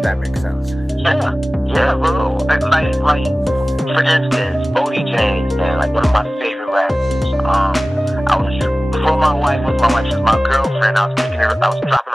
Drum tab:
CC |----------------|----------------|----------------|----------------|
HH |x-xx--x-x--x-x--|x--x--x-x--x--x-|x-xx--x-x--x-x--|x--x--x---------|
CP |----------------|----------------|--------x-------|----------------|
SD |----------------|----------------|--------o-------|--------o-------|
BD |----------------|----------------|----------------|--------o-------|

CC |x---------------|----------------|----------------|
HH |x-xx--x-x--x-x--|x--x--x-x--x--x-|x-xx--x-x--x-x--|
CP |--------x-------|------------x---|--------x-------|
SD |--------o-------|------------o---|--------o-------|
BD |----------------|----------------|----------------|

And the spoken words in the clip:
that makes sense. Yeah, yeah, bro. Like, like for instance, Boldy James, man, like one of my favorite rappers. Um, I was before my wife was my wife. She was my girlfriend. I was picking her. I was dropping